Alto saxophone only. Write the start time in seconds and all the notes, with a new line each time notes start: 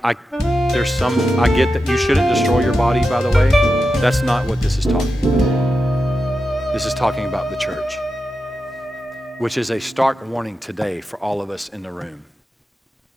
0.32 D4
0.43 F4
0.73 C5
1.01 A#4
1.46 A4
1.88 G4
2.18 F4
2.63 D4
2.75 F4
3.05 C5
3.35 A#4
3.53 D5
3.97 C5
5.42 D#5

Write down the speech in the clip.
I, there's some, I get that you shouldn't destroy your body, by the way. That's not what this is talking about. This is talking about the church, which is a stark warning today for all of us in the room.